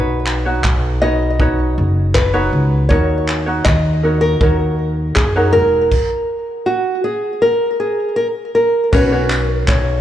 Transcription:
Already playing: B1 D#4 F#4 B4 C#5
0.26 clap
0.45 D#4 F#4 C#5
0.64 B1, kick, clap
1.01 D#4 F#4 B4 C#5 D#5
1.39 D#4 F#4 B4 C#5, kick
1.78 F#1
2.14 B4, kick, clap
2.34 D#4 F#4 B4 C#5
2.53 C#2
2.89 D#2 D#4 F#4 A#4 C#5, kick
3.28 clap
3.46 D#4 F#4 C#5
3.65 D#2 D#5, kick, clap
4.03 D#4 F#4 A#4 C#5
4.21 A#4
4.41 D#2 D#4 F#4 A#4 C#5, kick
5.15 F#2 G#4, kick, clap
5.36 D#4 F#4 A#4 C#5
5.53 E1 A#4
5.91 kick, crash
6.66 F#4
7.04 G#4
7.42 A#4
7.80 G#4
8.16 A#4
8.55 A#4
8.91 B1 B3 C#4 F#4 B4 C#5, kick, crash
9.12 C#4 F#4 C#5
9.30 clap, tambourine
9.43 A#4
9.68 B1 C#5, kick, clap

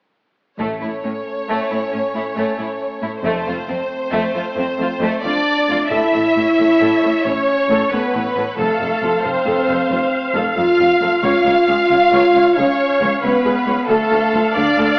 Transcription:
0.59 A1 A2 A3 C#4 C#5, taiko
0.81 A2 A3 E4
1.03 A2 A3 C#4
1.47 A2 A3
1.69 A2 A3 E4
1.91 A2 A3 C#4
2.14 A2 A3 E4
2.35 A2 A3
2.58 A2 A3 E4
3.02 A2 A3 E4
3.23 F1 F2 A3 C4 C5
3.45 F2 A3 F4
3.67 F2 A3 C4
4.11 F2 A3
4.34 F2 A3 F4
4.55 F2 A3 C4
4.78 F2 A3 F4
5.00 F2 A3
5.23 F2 A3 D4 F4 D5
5.68 F2 A3 F4
5.90 A1 A2 E4 A4 C#5 E5, taiko
6.13 A1 A2 A4
6.36 A1 A2 E4
6.58 A1 A2 A4
6.81 A1 A2 A4
7.03 A1 A2 A4
7.25 A1 A2 C#4 E4 C#5
7.69 A1 A2 A4
7.91 A1 A2 B3 A4 B4
8.14 A1 A2 E4
8.36 A1 A2 A4
8.58 F1 F2 A3 A4 F5
8.80 F1 F2 A4
9.02 F1 F2 F4
9.24 F1 F2 C4 A4 C5
9.46 F1 F2 A4
9.68 F1 F2 A4
9.90 F1 F2 F4
10.34 F1 F2 A4
10.56 F1 F2 F4 A4 F5
10.78 F1 F2 F4
11.01 F1 F2 A4
11.23 C#2 F4 C#5 F5, taiko
11.45 C#2 C#5
11.68 C#2 G#4
11.90 C#2 C#5
12.12 C#2 C#5
12.35 C#2 C#5
12.57 C#2 C#4 G#4 C#5
13.01 C#2 C#5
13.23 C#2 B3 B4 C#5
13.45 C#2 G#4
13.66 C#2 C#5
13.88 D2 A3 A4 F5
14.11 D2 A4
14.34 D2 F4
14.56 D2 D4 A4 D5
14.78 D2 A4

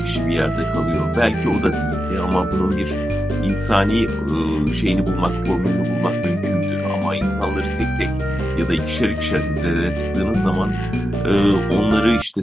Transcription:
Already playing: A1 F5
0.15 E3 E4 D#5 E5, high conga, short guiro, maracas
0.35 E5, high conga, long guiro, claves, maracas
0.54 G3 G4 A4, high conga, maracas
0.74 E3 E4 E5, high conga, short guiro, maracas
0.93 E2 G3 G4 A4, high conga, short guiro, claves, maracas
1.13 G5, high conga, long guiro, maracas
1.26 A5
1.33 E2 G3 G4 A4 G5, high conga, maracas
1.52 D2, high conga, short guiro, claves, maracas
1.72 D3 D4 D5 F#5, high conga, short guiro, maracas
1.92 D3 D4 A4 D5, high conga, long guiro, maracas
2.12 high conga, maracas
2.31 D3 D4 D5, high conga, short guiro, claves, maracas
2.51 D2 F#3 F#4 A4, high conga, short guiro, maracas
2.70 C5, high conga, long guiro, maracas
2.90 D3 D4 D5, high conga, maracas
3.10 G1, high conga, short guiro, claves, maracas
3.30 D3 D4 C5 D5, high conga, short guiro, maracas
3.49 A#4, high conga, long guiro, claves, maracas
3.69 G3 G4 A#4, high conga, maracas
3.88 D3 D4 D5, high conga, short guiro, maracas
4.08 D2 G3 G4 A#4, high conga, short guiro, claves, maracas
4.28 high conga, long guiro, maracas
4.47 G3 G4 A#4, high conga, maracas
4.67 A#1, high conga, short guiro, claves, maracas
4.86 D3 D4 D5, high conga, short guiro, maracas
5.06 D3 D4 A4 D5, high conga, long guiro, maracas
5.25 F3 F4 A4, high conga, maracas
5.44 A#4, high conga, short guiro, claves, maracas
5.65 A#2 D3 D4 D5, short guiro, maracas
5.84 high conga, long guiro, maracas
6.04 D3 D4 D5, high conga, maracas
6.23 G2, high conga, short guiro, claves, maracas
6.36 D#5
6.43 D3 D4 D5, high conga, short guiro, maracas
6.63 long guiro, claves, maracas
6.82 G3 G4 B4, high conga
7.01 high conga, short guiro, maracas
7.21 D2 G3 G4 B4 F5, high conga, low conga, short guiro, claves, maracas
7.41 G5, high conga, long guiro, maracas
7.60 G3 G4 B4, high conga, maracas
7.79 C2 G5, high conga, short guiro, claves, maracas
8.00 D#3 D#4 D#5, short guiro, maracas
8.19 D#3 D#4 A#4 D#5, high conga, long guiro, maracas
8.38 G3 G4 A#4 C5, high conga, maracas
8.58 high conga, short guiro, claves, maracas
8.78 D#2 D#3 D#4 C5 D#5, short guiro, maracas
8.97 D#5, high conga, long guiro, maracas
9.17 D#3 D#4 D#5, high conga
9.37 D2, high conga, short guiro, claves, maracas
9.56 D3 D4 D5, short guiro, maracas
9.75 high conga, long guiro, claves, maracas
9.95 F#3 F#4 A4, high conga, maracas
10.15 D5, high conga, short guiro, maracas
10.34 A1 F#3 F#4 A4 F#5, high conga, low conga, short guiro, claves, maracas
10.54 high conga, low conga, long guiro, maracas
10.74 F#3 F#4 A4, maracas
10.93 A#1, high conga, short guiro, claves, maracas
11.13 D3 D4 D5, short guiro, maracas
11.32 D3 D4 F4 A#4 D5, high conga, long guiro, maracas
11.52 F3 F4 G4 A#4, high conga, maracas
11.71 A#4 D5, high conga, short guiro, claves, maracas
11.90 D2 D3 D4 D5 F5, short guiro, maracas
12.10 high conga, long guiro, maracas

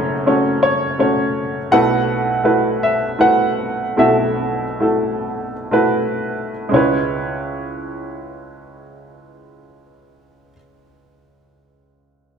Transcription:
Already playing: F#1 F#2 A3 C#4 F#4 A4 B4 C#5 D#5
0.26 A3 C#4 F#4 C#5
0.63 C#5
0.99 A3 C#4 F#4 C#5
1.72 B1 B2 A3 E4 F#4 A4 B4 F#5
2.43 A3 E4 F#4 B4
2.83 E5
3.19 A3 E4 F#4 B4 F#5
3.97 B1 B2 A3 E4 F#4 A4 E5
4.80 A3 E4 F#4 A4
5.71 A3 E4 F#4 B4
6.69 C#2 G#3 C#4
6.74 E4 B4 C#5

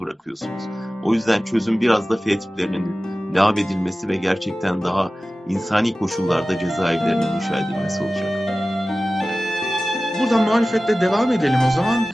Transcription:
0.41 C3 G3 C4 D#4 G4
1.15 G3
1.57 D#4
1.88 G2 G4
2.30 C4
2.61 G3 D#4
3.04 G4
3.34 F3 D4
3.56 F4
4.08 C4
4.50 A4
4.81 C3 G4
5.23 F4
5.55 C4 A4
5.95 G4
6.11 A#4
6.28 C3 D#5
6.69 D#4 F5
7.00 G3 A#3
7.21 C4
7.42 D#4 G5
7.74 G2 D#5
8.16 G4
8.47 G3 C4 F5
8.89 D#4 G5
9.20 F3 C4 F4 A4 A5
9.62 G4
9.78 A4
9.94 C4 D4
10.14 F4
10.35 A4 F5
10.67 C3
11.08 A4
11.40 C4 D4 G5
11.60 F4
11.82 A4 A5

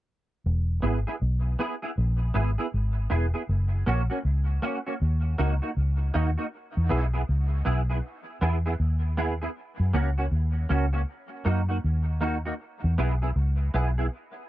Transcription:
0.46 E1
0.82 G#1 B3 E4 G#4
1.07 B3 E4 G#4
1.22 B1
1.59 B3 E4 G#4
1.82 B3 E4 G#4
1.98 A#1
2.34 G#1 B3 E4 G#4
2.58 B3 E4 G#4
2.74 G#1
3.10 E1 B3 E4 G#4
3.34 B3 E4 G#4
3.49 F#1
3.86 A#1 A#3 C#4 F#4
4.10 A#3 C#4 F#4
4.25 C#2
4.62 A#3 C#4 F#4
4.87 A#3 C#4 F#4
5.02 D#2
5.38 C#2 A#3 D#4 F#4
5.62 A#3 D#4 F#4
5.77 C#2
6.14 D#2 A#3 D#4 F#4
6.38 A#3 D#4 F#4
6.77 E2
6.89 B1 B3 E4 G#4
7.13 B3 E4 G#4
7.29 C#2
7.65 B1 B3 E4 G#4
7.90 B3 E4 G#4
8.41 E2 B3 E4 G#4
8.66 B3 E4 G#4
8.80 D#2
9.17 B3 E4 G#4
9.42 B3 E4 G#4
9.80 F#2
9.93 C#2 A#3 C#4 F#4
10.18 A#3 C#4 F#4
10.32 D#2
10.69 C#2 A#3 C#4 F#4
10.93 A#3 C#4 F#4
11.45 F#2 A#3 D#4 F#4
11.69 A#3 D#4 F#4
11.84 D#2
12.21 A#3 D#4 F#4
12.45 A#3 D#4 F#4
12.84 E2
12.98 B1 B3 E4 G#4
13.22 B3 E4 G#4
13.36 C#2
13.74 B1 B3 E4 G#4
13.98 B3 E4 G#4

